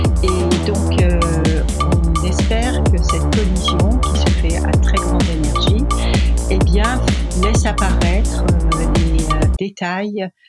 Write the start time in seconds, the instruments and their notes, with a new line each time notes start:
Already playing: detuned saw bass E2
0.05 kick, closed hi-hat
0.16 open hi-hat
0.28 open hi-hat, high woodblock
0.40 snare, closed hi-hat
0.51 snare, closed hi-hat
0.63 closed hi-hat
0.75 open hi-hat
0.87 closed hi-hat
0.98 detuned saw bass D2, kick, closed hi-hat
1.10 closed hi-hat
1.22 open hi-hat, high woodblock
1.33 closed hi-hat
1.45 kick, snare, closed hi-hat
1.57 closed hi-hat
1.69 snare, open hi-hat
1.80 closed hi-hat, high woodblock
1.92 kick, closed hi-hat
2.04 closed hi-hat
2.15 open hi-hat, high woodblock
2.27 closed hi-hat
2.39 kick, snare, closed hi-hat
2.51 closed hi-hat
2.62 open hi-hat
2.74 closed hi-hat
2.86 kick, closed hi-hat
2.98 closed hi-hat
3.09 open hi-hat, high woodblock
3.21 closed hi-hat
3.33 kick, snare, closed hi-hat
3.44 closed hi-hat
3.56 open hi-hat
3.68 closed hi-hat, high woodblock
3.80 kick, closed hi-hat
3.91 closed hi-hat
4.03 open hi-hat, high woodblock
4.15 snare, closed hi-hat
4.26 kick, snare, closed hi-hat
4.38 closed hi-hat
4.50 open hi-hat
4.62 closed hi-hat
4.73 detuned saw bass A#1, kick, closed hi-hat
4.85 closed hi-hat
4.97 open hi-hat, high woodblock
5.09 closed hi-hat
5.20 kick, snare, closed hi-hat
5.32 closed hi-hat
5.44 snare, open hi-hat
5.55 closed hi-hat, high woodblock
5.67 kick, closed hi-hat
5.79 closed hi-hat
5.91 open hi-hat, high woodblock
6.02 closed hi-hat
6.14 kick, snare, closed hi-hat
6.26 closed hi-hat
6.37 open hi-hat
6.49 closed hi-hat
6.61 kick, closed hi-hat
6.73 closed hi-hat
6.84 open hi-hat, high woodblock
6.96 closed hi-hat
7.08 kick, snare, closed hi-hat
7.19 closed hi-hat
7.31 open hi-hat
7.43 closed hi-hat, high woodblock
7.55 kick, closed hi-hat
7.66 closed hi-hat
7.78 open hi-hat, high woodblock
7.90 snare, closed hi-hat
8.01 kick, snare, closed hi-hat
8.13 closed hi-hat
8.25 open hi-hat
8.37 closed hi-hat
8.48 detuned saw bass G1, kick, closed hi-hat
8.60 closed hi-hat
8.72 open hi-hat, high woodblock
8.84 closed hi-hat
8.95 kick, snare, closed hi-hat
9.07 closed hi-hat
9.19 snare, open hi-hat
9.30 closed hi-hat, high woodblock
9.42 kick, closed hi-hat